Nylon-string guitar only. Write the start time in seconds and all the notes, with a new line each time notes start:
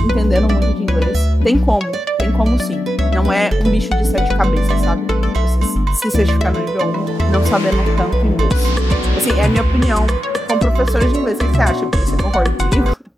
0.35 D5
0.49 E5
0.62 D5
0.88 C#5
1.02 D5
1.14 E5
1.93 D5
2.20 C#5
2.46 D5
2.86 B4
2.99 C#5
3.25 B4
3.51 A4
3.65 B4
3.91 A4
4.18 B4
4.56 D5
4.70 E5
4.83 D5
5.09 B4
5.23 D5
5.35 E5
6.15 D5
6.41 A4
6.67 B4
7.07 A4
7.20 A4
7.46 B4
7.72 A4
7.86 A4
8.12 B4
8.39 A4
8.78 A4
8.91 B4
9.04 C#5
9.30 D5
9.83 C#5
10.09 B4
10.35 D5
10.88 A4
11.02 B4
11.14 C#5
11.41 D5
11.93 C#5
12.20 D5